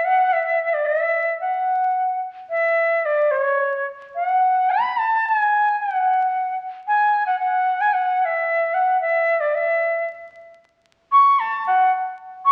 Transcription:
0.04 F#5
0.33 E5
0.74 D5
0.86 E5
1.41 F#5
2.50 E5
3.02 D5 E5
3.31 C#5
4.15 F5
4.26 F#5
4.71 B5
4.98 A5
5.26 A5
5.37 G#5
5.80 F#5
6.88 G#5
7.26 F#5
7.40 F#5
7.81 G#5
7.93 F#5
8.21 F#5
8.25 E5
8.74 F#5
9.01 E5
9.40 D5
9.55 E5
11.12 C#6
11.40 A5
11.67 F#5
12.46 C#6

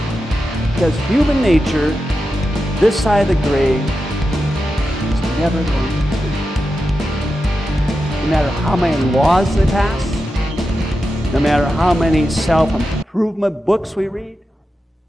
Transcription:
Already playing: A1 D2 A2 D3 A3 F4
0.10 D2 A2, crash
0.31 D1 D2 A2 D3 A3 F4, kick, crash
0.53 D1 D2 A2, crash
0.65 kick
0.75 A1 D2 A2, snare, crash
0.98 C2 D2 A2 D3, crash
1.20 F1 F2 C3 F3, kick, crash
1.43 F1 F2 C3, crash
1.54 kick
1.65 F1 F2 C3 F3, snare, crash
1.88 F2 C3, crash
2.07 G1 G2 D3 G3 A#3 G4 A#4 D5 A#5, kick, crash
2.11 D4 G4
2.31 G1 G2 D3, crash
2.43 kick
2.54 G1 G2 D3, snare, crash
2.76 G2 D3 G3, crash
2.98 G1 G2 D3, kick, crash
3.21 G1 G2 D3, crash
3.32 kick
3.44 D1 G2 D3 G3, snare, crash
3.66 G2 D3, crash
3.87 G1 G2 D3 G3 A#3 D4 G4, kick, crash
4.10 G1 G2 D3, crash
4.22 kick
4.33 D2 G2 D3, snare, crash
4.55 C#2 G2 D3 G3, crash
4.77 D1 D2 A2 D3 D4 A4 A5 D6, kick, crash
5.00 A1 D2 A2, crash
5.12 kick
5.21 A#1 A#2 F3 A#3 F4 A#4 A#5 F6, snare, crash
5.45 A#2 F3, crash
5.66 G1 G2 D3 G3 A#3 D4 G4 D5 D6, kick, crash
5.89 G1 G2 D3, crash
6.01 kick
6.10 G1 G2 D3, snare, crash
6.33 G2 D3 G3, crash
6.55 G1 G2 D3, kick, crash
6.78 G1 G2 D3, crash
6.89 kick
7.00 D1 G2 D3 G3, snare, crash
7.21 G2 D3, crash
7.44 G1 G2 D3 G3 A#3 D4 G4, kick, crash
7.67 G1 G2 D3, crash
7.78 kick
7.88 D2 G2 D3, snare, crash
8.12 F1 G2 D3 G3, crash
8.34 A#1 A#2 F3 A#3 F4 A#4 F6, kick, crash
8.56 A#1 A#2 F3, crash
8.68 kick
8.79 A#1 A#2 F3 A#3, kick
8.91 snare
9.01 A#2 F3, mid tom
9.14 floor tom
9.24 D1 D2 A2 D3 A3 D4 F4, kick, crash
9.35 D1 D2 A2, kick
9.45 D1 D2 A2, kick, crash
9.57 D1 D2 A2, kick
9.68 D1 D2 A2, snare, crash
9.80 C2 C3 G3 C4, kick
9.91 crash
10.02 D1 D2 A2, kick
10.13 D1 D2 A2, kick, crash
10.24 muted picked electric bass stroke, muted distorted electric guitar stroke
10.36 G#1 G#2 D#3, kick, crash
10.46 muted picked electric bass stroke, muted distorted electric guitar stroke
10.58 D1 D2 A2, snare, crash
10.69 D1 D2 A2, kick
10.81 D1 D2 A2, kick, crash
10.92 D1 D2 A2, kick
11.03 D1 D2 A2, kick, crash
11.25 D1 D2 A2, kick, crash
11.36 C2 C3 G3, kick
11.46 D1 D2 A2, snare, crash
11.58 D1 D2 A2, kick
11.69 D1 D2 A2, kick, crash
11.79 D1 D2 A2, kick
11.83 D2
11.91 D1 A2, kick, crash
11.95 D2 A2
12.03 D1 D2 A2, kick
12.14 D1 D2 A2, kick, crash
12.36 C2 C3 G3, snare, crash
12.48 D1 D2 A2, kick
12.59 D1 D2 A2, kick, crash
12.70 D1 D2 A2, kick
12.80 D1 D2 A2, kick, crash
12.90 D1 D2 A2, kick
12.94 D2 A2

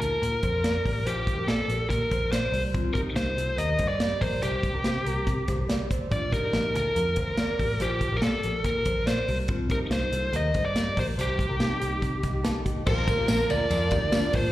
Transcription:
0.00 D2 F4 A4 A#4, closed hi-hat
0.21 A#2 F4 A#4, closed hi-hat
0.43 F2 A4 C5, kick, closed hi-hat
0.64 A#4 D5, snare, closed hi-hat
0.85 A1 G4 A#4, kick, open hi-hat
1.05 A#1 F4 G4 C5, closed hi-hat
1.27 kick, closed hi-hat
1.36 A#1 G4 A#4
1.47 A#2 A4 A#4 D5, snare, closed hi-hat
1.68 A#1 G4 A#4, closed hi-hat
1.90 A#2 A#4, kick, closed hi-hat
2.11 A#1 A4 C5, kick, closed hi-hat
2.32 A#4 C5 D5, snare, closed hi-hat
2.52 C2 G4 C5, open hi-hat
2.74 C4 F4, kick, closed hi-hat
2.94 D#4 G4 A#4, kick, closed hi-hat
3.16 C2 C5, snare, closed hi-hat
3.37 C2 F4 A4, closed hi-hat
3.57 D#2 G4 A#4 D#5, closed hi-hat
3.79 G2 A4 C5, kick, snare, closed hi-hat
3.88 D5
4.00 G4 D5, snare, closed hi-hat
4.21 A#1 G4 A#4 C5, kick, open hi-hat
4.42 C2 G4 C5, closed hi-hat
4.63 kick, closed hi-hat
4.73 C2 G4 A#4
4.84 C3 G4 C5, snare, closed hi-hat
5.05 C2 G4 A#4, closed hi-hat
5.27 C3, kick, closed hi-hat
5.48 C2 A4 C5, kick, snare, closed hi-hat
5.69 G4 D5, snare, closed hi-hat
5.90 A4 C5, kick, closed hi-hat
6.11 A#1 D4 F4 D5, kick, closed hi-hat
6.33 D#4 G4 A#4, kick, closed hi-hat
6.53 A#1, snare, closed hi-hat
6.75 D2 F4 A4 A#4, closed hi-hat
6.95 F2 F4 A#4, closed hi-hat
7.16 D2 A4 C5, kick, closed hi-hat
7.37 A#4 D5, snare, closed hi-hat
7.59 A1 G4 A#4, kick, open hi-hat
7.80 A#1 F4 G4 C5, closed hi-hat
8.01 kick, closed hi-hat
8.12 A#1 G4 A#4
8.17 A#4
8.22 A#2 A4 A#4 D5, snare, closed hi-hat
8.43 A#1 G4 A#4, closed hi-hat
8.64 A#2 A#4, kick, closed hi-hat
8.85 A#1 A4 C5, kick, closed hi-hat
9.06 A#4 C5 D5, snare, closed hi-hat
9.28 C2 G4 C5, open hi-hat
9.48 C4 F4, kick, closed hi-hat
9.70 D#4 G4 A#4, kick, closed hi-hat
9.90 C2 C5, snare, closed hi-hat
10.12 C2 F4 A4, closed hi-hat
10.33 D#2 G4 A#4 D#5, closed hi-hat
10.54 G2 A4 C5, kick, snare, closed hi-hat
10.65 D5
10.76 G4 D5, snare, closed hi-hat
10.97 A#1 G4 A#4 C5, kick, open hi-hat
11.18 C2 G4 C5, closed hi-hat
11.39 kick, closed hi-hat
11.49 C2 G4 A#4
11.59 C3 D#4 A4, snare, closed hi-hat
11.80 C2 D#4 G4, closed hi-hat
12.02 C3, kick, closed hi-hat
12.23 C2 D#4 G4, kick, snare, closed hi-hat
12.44 D#4 A4, snare, closed hi-hat
12.65 D#4 G4, kick, closed hi-hat
12.86 A#1 A#2 D3 F3 A#3 D4 F4 A#4 C5, kick, crash, tambourine
13.07 F3 A#3 D4 A#4, kick, ride, tambourine
13.18 G4 A#4
13.28 A#1 F3 A#3 D4 F4 A#4, snare, ride, tambourine
13.49 D2 F3 A#3 D4 A#4 D5, ride, tambourine
13.70 F2 A#2 D3 F3 A#3 D4 F4 A4 A#4, ride, tambourine
13.91 D2 F3 A#3 D4 D#4 G4 A#4, kick, snare, ride, tambourine
14.12 F3 A#3 D4 F4 A#4, snare, ride, tambourine
14.32 A1 F3 A#3 D4 A#4 C5, kick, open hi-hat, ride

